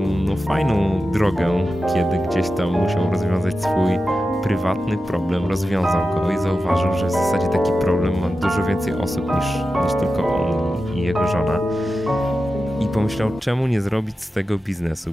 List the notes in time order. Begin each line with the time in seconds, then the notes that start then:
0.04 D2
0.24 F3
0.47 E3 A#4 E5 G5 A#5
0.74 F3
0.95 E4
1.18 F3
1.36 F2 A4 D5 F5 A5
1.61 G3
1.82 F3 G4 C5 D#5 G5
2.07 G3
2.27 D#4 F4 A#4 D5 F5
2.51 G3
2.74 G#2 G#4 D5 F5 G#5
2.98 A#3
3.21 G#3
3.42 A#3
3.63 D#4 A#4 D#5 G5 A#5
3.87 A#3
4.07 D#4 C5 F5 G#5 C6
4.28 C4
4.51 D#4
4.75 A#3
4.97 D#4
5.19 C4
5.42 G2
5.64 G3
5.83 F3 D#5 G5 B5 D#6
6.05 G3
6.27 D#4
6.47 G3
6.69 F2 C#5 F5 A5 C#6
6.94 A3
7.13 G3 B4 D#5 G5 B5
7.35 A3
7.54 D#4 A4 C#5 F5 A5
7.78 A3
7.99 D#2
8.24 B3
8.43 A3 F5 A5 C#6 F6
8.68 B3
8.90 D#4
9.11 B3
9.28 C#2 D#5 G5 B5 D#6
9.54 B3
9.75 A3 C#5 F5 A5 C#6
10.00 B3
10.22 F4 B4 D#5 G5 B5
10.49 B3
10.73 A2
10.97 A3
11.15 G#3 D#5 G#5 B5 D#6
11.39 A3
11.62 E4
11.86 A3
12.06 C#2 C#5 F#5 A#5 C#6
12.31 A#3
12.54 G#3
12.76 A#3
13.00 E4
13.22 A#3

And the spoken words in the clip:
no, fajną drogę, kiedy gdzieś tam musiał rozwiązać swój prywatny problem, rozwiązał go i zauważył, że w zasadzie taki problem ma dużo więcej osób niż, niż tylko on i, i jego żona. I pomyślał, czemu nie zrobić z tego biznesu?